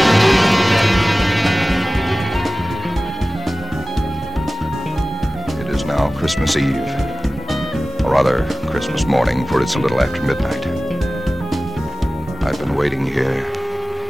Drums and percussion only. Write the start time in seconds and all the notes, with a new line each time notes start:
0.18 closed hi-hat, high conga, low conga
0.32 kick, snare
0.43 snare, closed hi-hat
0.68 open hi-hat, low conga
0.93 kick, closed hi-hat, high conga
1.07 high conga
1.18 kick, snare, closed hi-hat, low conga
1.32 high conga
1.44 snare, closed hi-hat
1.58 high conga
1.69 kick, open hi-hat, low conga
1.95 kick, closed hi-hat
2.20 closed hi-hat, high conga, low conga
2.34 kick, snare
2.45 snare, closed hi-hat
2.70 closed hi-hat, low conga
2.95 kick, closed hi-hat, high conga
3.09 high conga
3.20 kick, snare, closed hi-hat, low conga
3.34 high conga
3.46 snare, closed hi-hat
3.60 high conga
3.72 open hi-hat, low conga
3.97 kick, closed hi-hat
4.23 closed hi-hat, low conga
4.36 kick
4.48 snare, closed hi-hat
4.72 open hi-hat, low conga
4.97 kick, closed hi-hat, high conga
5.11 high conga
5.22 kick, closed hi-hat, low conga
5.36 high conga
5.48 snare, closed hi-hat
5.61 high conga
5.72 kick, snare, open hi-hat, low conga
5.98 kick, closed hi-hat
6.13 snare
6.22 closed hi-hat, high conga, low conga
6.37 kick
6.49 snare, closed hi-hat
6.72 closed hi-hat, low conga
6.98 kick, closed hi-hat, high conga
7.23 kick, closed hi-hat, low conga
7.37 high conga
7.49 snare, closed hi-hat
7.62 high conga
7.73 open hi-hat, low conga
7.99 kick, closed hi-hat
8.13 snare
8.24 closed hi-hat, high conga, low conga
8.38 kick
8.50 snare, closed hi-hat
8.74 open hi-hat, low conga
8.99 kick, closed hi-hat, high conga
9.12 high conga
9.24 kick, closed hi-hat, low conga
9.38 high conga
9.51 snare
9.64 high conga
9.75 mid tom, low conga
9.89 floor tom
10.01 kick, crash
10.26 closed hi-hat, high conga, low conga
10.39 kick
10.51 snare, closed hi-hat
10.76 closed hi-hat, low conga
11.01 kick, closed hi-hat, high conga
11.14 high conga
11.27 kick, closed hi-hat, low conga
11.41 high conga
11.52 snare, closed hi-hat
11.66 snare, high conga
11.77 open hi-hat, low conga
12.02 kick, closed hi-hat
12.27 closed hi-hat, high conga, low conga
12.41 kick, snare
12.53 snare, closed hi-hat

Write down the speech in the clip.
It is now Christmas Eve. Or rather, Christmas morning, for it's a little after midnight. I've been waiting here,